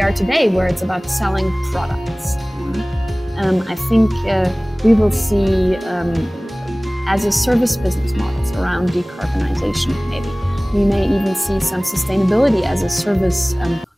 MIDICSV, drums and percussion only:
0, 0, Header, 1, 2, 480
1, 0, Start_track
1, 0, Tempo, 681818
1, 8, Time_signature, 4, 2, 24, 8
1, 9745, End_track
2, 0, Start_track
2, 0, Title_t, "Drums"
2, 4, Note_on_c, 9, 54, 56
2, 10, Note_on_c, 9, 36, 112
2, 11, Note_on_c, 9, 51, 86
2, 75, Note_off_c, 9, 54, 0
2, 80, Note_off_c, 9, 36, 0
2, 82, Note_off_c, 9, 51, 0
2, 142, Note_on_c, 9, 54, 28
2, 212, Note_off_c, 9, 54, 0
2, 249, Note_on_c, 9, 54, 89
2, 250, Note_on_c, 9, 51, 67
2, 320, Note_off_c, 9, 51, 0
2, 320, Note_off_c, 9, 54, 0
2, 382, Note_on_c, 9, 54, 40
2, 452, Note_off_c, 9, 54, 0
2, 486, Note_on_c, 9, 54, 49
2, 488, Note_on_c, 9, 51, 86
2, 497, Note_on_c, 9, 38, 113
2, 556, Note_off_c, 9, 54, 0
2, 558, Note_off_c, 9, 51, 0
2, 568, Note_off_c, 9, 38, 0
2, 621, Note_on_c, 9, 54, 27
2, 691, Note_off_c, 9, 54, 0
2, 728, Note_on_c, 9, 54, 100
2, 731, Note_on_c, 9, 51, 66
2, 799, Note_off_c, 9, 54, 0
2, 801, Note_off_c, 9, 51, 0
2, 856, Note_on_c, 9, 54, 43
2, 863, Note_on_c, 9, 51, 44
2, 926, Note_off_c, 9, 54, 0
2, 933, Note_off_c, 9, 51, 0
2, 964, Note_on_c, 9, 54, 54
2, 973, Note_on_c, 9, 51, 92
2, 1035, Note_off_c, 9, 54, 0
2, 1043, Note_off_c, 9, 51, 0
2, 1097, Note_on_c, 9, 54, 28
2, 1168, Note_off_c, 9, 54, 0
2, 1208, Note_on_c, 9, 54, 105
2, 1213, Note_on_c, 9, 51, 70
2, 1278, Note_off_c, 9, 54, 0
2, 1284, Note_off_c, 9, 51, 0
2, 1333, Note_on_c, 9, 54, 39
2, 1341, Note_on_c, 9, 36, 96
2, 1403, Note_off_c, 9, 54, 0
2, 1412, Note_off_c, 9, 36, 0
2, 1449, Note_on_c, 9, 54, 52
2, 1453, Note_on_c, 9, 51, 91
2, 1463, Note_on_c, 9, 38, 116
2, 1519, Note_off_c, 9, 54, 0
2, 1524, Note_off_c, 9, 51, 0
2, 1534, Note_off_c, 9, 38, 0
2, 1581, Note_on_c, 9, 36, 98
2, 1581, Note_on_c, 9, 54, 31
2, 1651, Note_off_c, 9, 36, 0
2, 1651, Note_off_c, 9, 54, 0
2, 1678, Note_on_c, 9, 54, 110
2, 1691, Note_on_c, 9, 51, 67
2, 1749, Note_off_c, 9, 54, 0
2, 1762, Note_off_c, 9, 51, 0
2, 1821, Note_on_c, 9, 54, 39
2, 1892, Note_off_c, 9, 54, 0
2, 1925, Note_on_c, 9, 54, 61
2, 1931, Note_on_c, 9, 51, 87
2, 1995, Note_off_c, 9, 54, 0
2, 2002, Note_off_c, 9, 51, 0
2, 2060, Note_on_c, 9, 36, 93
2, 2062, Note_on_c, 9, 54, 27
2, 2131, Note_off_c, 9, 36, 0
2, 2132, Note_off_c, 9, 54, 0
2, 2168, Note_on_c, 9, 54, 100
2, 2171, Note_on_c, 9, 36, 90
2, 2172, Note_on_c, 9, 51, 67
2, 2238, Note_off_c, 9, 54, 0
2, 2241, Note_off_c, 9, 36, 0
2, 2242, Note_off_c, 9, 51, 0
2, 2310, Note_on_c, 9, 54, 39
2, 2381, Note_off_c, 9, 54, 0
2, 2411, Note_on_c, 9, 46, 77
2, 2413, Note_on_c, 9, 54, 50
2, 2421, Note_on_c, 9, 38, 113
2, 2481, Note_off_c, 9, 46, 0
2, 2484, Note_off_c, 9, 54, 0
2, 2491, Note_off_c, 9, 38, 0
2, 2545, Note_on_c, 9, 54, 30
2, 2616, Note_off_c, 9, 54, 0
2, 2651, Note_on_c, 9, 51, 67
2, 2654, Note_on_c, 9, 54, 93
2, 2722, Note_off_c, 9, 51, 0
2, 2724, Note_off_c, 9, 54, 0
2, 2785, Note_on_c, 9, 54, 39
2, 2855, Note_off_c, 9, 54, 0
2, 2886, Note_on_c, 9, 54, 49
2, 2891, Note_on_c, 9, 51, 93
2, 2956, Note_off_c, 9, 54, 0
2, 2961, Note_off_c, 9, 51, 0
2, 3022, Note_on_c, 9, 54, 24
2, 3034, Note_on_c, 9, 38, 52
2, 3093, Note_off_c, 9, 54, 0
2, 3105, Note_off_c, 9, 38, 0
2, 3128, Note_on_c, 9, 54, 101
2, 3131, Note_on_c, 9, 51, 72
2, 3141, Note_on_c, 9, 38, 122
2, 3199, Note_off_c, 9, 54, 0
2, 3202, Note_off_c, 9, 51, 0
2, 3212, Note_off_c, 9, 38, 0
2, 3262, Note_on_c, 9, 54, 42
2, 3332, Note_off_c, 9, 54, 0
2, 3371, Note_on_c, 9, 51, 95
2, 3371, Note_on_c, 9, 54, 51
2, 3442, Note_off_c, 9, 51, 0
2, 3442, Note_off_c, 9, 54, 0
2, 3500, Note_on_c, 9, 54, 23
2, 3570, Note_off_c, 9, 54, 0
2, 3610, Note_on_c, 9, 36, 87
2, 3611, Note_on_c, 9, 51, 64
2, 3611, Note_on_c, 9, 54, 105
2, 3681, Note_off_c, 9, 36, 0
2, 3681, Note_off_c, 9, 51, 0
2, 3681, Note_off_c, 9, 54, 0
2, 3740, Note_on_c, 9, 54, 41
2, 3810, Note_off_c, 9, 54, 0
2, 3850, Note_on_c, 9, 36, 115
2, 3850, Note_on_c, 9, 51, 88
2, 3853, Note_on_c, 9, 54, 55
2, 3920, Note_off_c, 9, 51, 0
2, 3921, Note_off_c, 9, 36, 0
2, 3923, Note_off_c, 9, 54, 0
2, 3980, Note_on_c, 9, 54, 26
2, 4050, Note_off_c, 9, 54, 0
2, 4087, Note_on_c, 9, 54, 100
2, 4091, Note_on_c, 9, 51, 66
2, 4158, Note_off_c, 9, 54, 0
2, 4162, Note_off_c, 9, 51, 0
2, 4221, Note_on_c, 9, 54, 40
2, 4291, Note_off_c, 9, 54, 0
2, 4330, Note_on_c, 9, 51, 86
2, 4334, Note_on_c, 9, 54, 50
2, 4339, Note_on_c, 9, 38, 115
2, 4400, Note_off_c, 9, 51, 0
2, 4405, Note_off_c, 9, 54, 0
2, 4410, Note_off_c, 9, 38, 0
2, 4460, Note_on_c, 9, 54, 27
2, 4531, Note_off_c, 9, 54, 0
2, 4566, Note_on_c, 9, 54, 88
2, 4569, Note_on_c, 9, 51, 69
2, 4637, Note_off_c, 9, 54, 0
2, 4639, Note_off_c, 9, 51, 0
2, 4699, Note_on_c, 9, 51, 47
2, 4708, Note_on_c, 9, 54, 36
2, 4770, Note_off_c, 9, 51, 0
2, 4778, Note_off_c, 9, 54, 0
2, 4806, Note_on_c, 9, 54, 59
2, 4811, Note_on_c, 9, 51, 94
2, 4876, Note_off_c, 9, 54, 0
2, 4881, Note_off_c, 9, 51, 0
2, 4942, Note_on_c, 9, 54, 25
2, 5013, Note_off_c, 9, 54, 0
2, 5047, Note_on_c, 9, 54, 97
2, 5050, Note_on_c, 9, 51, 70
2, 5118, Note_off_c, 9, 54, 0
2, 5121, Note_off_c, 9, 51, 0
2, 5178, Note_on_c, 9, 54, 42
2, 5179, Note_on_c, 9, 36, 99
2, 5249, Note_off_c, 9, 36, 0
2, 5249, Note_off_c, 9, 54, 0
2, 5291, Note_on_c, 9, 51, 92
2, 5291, Note_on_c, 9, 54, 50
2, 5301, Note_on_c, 9, 38, 124
2, 5361, Note_off_c, 9, 54, 0
2, 5362, Note_off_c, 9, 51, 0
2, 5372, Note_off_c, 9, 38, 0
2, 5418, Note_on_c, 9, 36, 100
2, 5419, Note_on_c, 9, 54, 29
2, 5489, Note_off_c, 9, 36, 0
2, 5490, Note_off_c, 9, 54, 0
2, 5530, Note_on_c, 9, 51, 63
2, 5530, Note_on_c, 9, 54, 90
2, 5600, Note_off_c, 9, 51, 0
2, 5600, Note_off_c, 9, 54, 0
2, 5658, Note_on_c, 9, 54, 42
2, 5728, Note_off_c, 9, 54, 0
2, 5767, Note_on_c, 9, 51, 90
2, 5770, Note_on_c, 9, 54, 47
2, 5837, Note_off_c, 9, 51, 0
2, 5840, Note_off_c, 9, 54, 0
2, 5897, Note_on_c, 9, 36, 95
2, 5904, Note_on_c, 9, 54, 25
2, 5967, Note_off_c, 9, 36, 0
2, 5974, Note_off_c, 9, 54, 0
2, 6006, Note_on_c, 9, 54, 92
2, 6007, Note_on_c, 9, 36, 99
2, 6007, Note_on_c, 9, 51, 66
2, 6077, Note_off_c, 9, 36, 0
2, 6077, Note_off_c, 9, 51, 0
2, 6077, Note_off_c, 9, 54, 0
2, 6135, Note_on_c, 9, 54, 33
2, 6205, Note_off_c, 9, 54, 0
2, 6247, Note_on_c, 9, 46, 77
2, 6249, Note_on_c, 9, 54, 47
2, 6257, Note_on_c, 9, 38, 114
2, 6317, Note_off_c, 9, 46, 0
2, 6320, Note_off_c, 9, 54, 0
2, 6327, Note_off_c, 9, 38, 0
2, 6384, Note_on_c, 9, 54, 26
2, 6454, Note_off_c, 9, 54, 0
2, 6485, Note_on_c, 9, 51, 78
2, 6494, Note_on_c, 9, 38, 107
2, 6495, Note_on_c, 9, 54, 82
2, 6555, Note_off_c, 9, 51, 0
2, 6565, Note_off_c, 9, 38, 0
2, 6565, Note_off_c, 9, 54, 0
2, 6616, Note_on_c, 9, 51, 86
2, 6621, Note_on_c, 9, 54, 43
2, 6626, Note_on_c, 9, 38, 106
2, 6686, Note_off_c, 9, 51, 0
2, 6691, Note_off_c, 9, 54, 0
2, 6696, Note_off_c, 9, 38, 0
2, 6724, Note_on_c, 9, 51, 80
2, 6727, Note_on_c, 9, 54, 51
2, 6734, Note_on_c, 9, 38, 108
2, 6795, Note_off_c, 9, 51, 0
2, 6797, Note_off_c, 9, 54, 0
2, 6804, Note_off_c, 9, 38, 0
2, 6855, Note_on_c, 9, 51, 78
2, 6861, Note_on_c, 9, 54, 27
2, 6865, Note_on_c, 9, 38, 103
2, 6926, Note_off_c, 9, 51, 0
2, 6932, Note_off_c, 9, 54, 0
2, 6936, Note_off_c, 9, 38, 0
2, 6965, Note_on_c, 9, 54, 85
2, 6966, Note_on_c, 9, 51, 74
2, 6975, Note_on_c, 9, 38, 115
2, 7035, Note_off_c, 9, 54, 0
2, 7036, Note_off_c, 9, 51, 0
2, 7046, Note_off_c, 9, 38, 0
2, 7098, Note_on_c, 9, 54, 42
2, 7168, Note_off_c, 9, 54, 0
2, 7202, Note_on_c, 9, 54, 53
2, 7207, Note_on_c, 9, 51, 92
2, 7273, Note_off_c, 9, 54, 0
2, 7277, Note_off_c, 9, 51, 0
2, 7328, Note_on_c, 9, 54, 26
2, 7398, Note_off_c, 9, 54, 0
2, 7445, Note_on_c, 9, 36, 96
2, 7445, Note_on_c, 9, 54, 96
2, 7446, Note_on_c, 9, 51, 72
2, 7515, Note_off_c, 9, 54, 0
2, 7516, Note_off_c, 9, 36, 0
2, 7516, Note_off_c, 9, 51, 0
2, 7569, Note_on_c, 9, 54, 36
2, 7639, Note_off_c, 9, 54, 0
2, 7685, Note_on_c, 9, 36, 115
2, 7685, Note_on_c, 9, 51, 89
2, 7685, Note_on_c, 9, 54, 47
2, 7755, Note_off_c, 9, 54, 0
2, 7756, Note_off_c, 9, 36, 0
2, 7756, Note_off_c, 9, 51, 0
2, 7818, Note_on_c, 9, 54, 27
2, 7888, Note_off_c, 9, 54, 0
2, 7926, Note_on_c, 9, 54, 92
2, 7928, Note_on_c, 9, 51, 67
2, 7997, Note_off_c, 9, 54, 0
2, 7999, Note_off_c, 9, 51, 0
2, 8052, Note_on_c, 9, 54, 35
2, 8123, Note_off_c, 9, 54, 0
2, 8167, Note_on_c, 9, 54, 47
2, 8168, Note_on_c, 9, 51, 85
2, 8178, Note_on_c, 9, 38, 116
2, 8238, Note_off_c, 9, 51, 0
2, 8238, Note_off_c, 9, 54, 0
2, 8248, Note_off_c, 9, 38, 0
2, 8297, Note_on_c, 9, 54, 26
2, 8368, Note_off_c, 9, 54, 0
2, 8405, Note_on_c, 9, 54, 85
2, 8408, Note_on_c, 9, 46, 72
2, 8417, Note_on_c, 9, 38, 112
2, 8476, Note_off_c, 9, 54, 0
2, 8478, Note_off_c, 9, 46, 0
2, 8488, Note_off_c, 9, 38, 0
2, 8535, Note_on_c, 9, 54, 41
2, 8606, Note_off_c, 9, 54, 0
2, 8643, Note_on_c, 9, 54, 49
2, 8648, Note_on_c, 9, 51, 61
2, 8714, Note_off_c, 9, 54, 0
2, 8719, Note_off_c, 9, 51, 0
2, 8774, Note_on_c, 9, 54, 27
2, 8780, Note_on_c, 9, 46, 74
2, 8790, Note_on_c, 9, 38, 105
2, 8845, Note_off_c, 9, 54, 0
2, 8850, Note_off_c, 9, 46, 0
2, 8860, Note_off_c, 9, 38, 0
2, 8887, Note_on_c, 9, 54, 83
2, 8957, Note_off_c, 9, 54, 0
2, 9016, Note_on_c, 9, 54, 40
2, 9017, Note_on_c, 9, 51, 62
2, 9087, Note_off_c, 9, 54, 0
2, 9088, Note_off_c, 9, 51, 0
2, 9126, Note_on_c, 9, 54, 54
2, 9127, Note_on_c, 9, 51, 91
2, 9137, Note_on_c, 9, 38, 120
2, 9196, Note_off_c, 9, 54, 0
2, 9198, Note_off_c, 9, 51, 0
2, 9207, Note_off_c, 9, 38, 0
2, 9253, Note_on_c, 9, 54, 25
2, 9257, Note_on_c, 9, 36, 99
2, 9323, Note_off_c, 9, 54, 0
2, 9327, Note_off_c, 9, 36, 0
2, 9363, Note_on_c, 9, 54, 96
2, 9367, Note_on_c, 9, 51, 68
2, 9433, Note_off_c, 9, 54, 0
2, 9437, Note_off_c, 9, 51, 0
2, 9493, Note_on_c, 9, 54, 36
2, 9564, Note_off_c, 9, 54, 0
2, 9607, Note_on_c, 9, 51, 94
2, 9608, Note_on_c, 9, 54, 44
2, 9678, Note_off_c, 9, 51, 0
2, 9678, Note_off_c, 9, 54, 0
2, 9745, End_track
0, 0, End_of_file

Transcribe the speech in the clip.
are today, where it's about selling products. Yeah, um, I think uh, we will see um, as a service business models around decarbonization. Maybe we may even see some sustainability as a service um,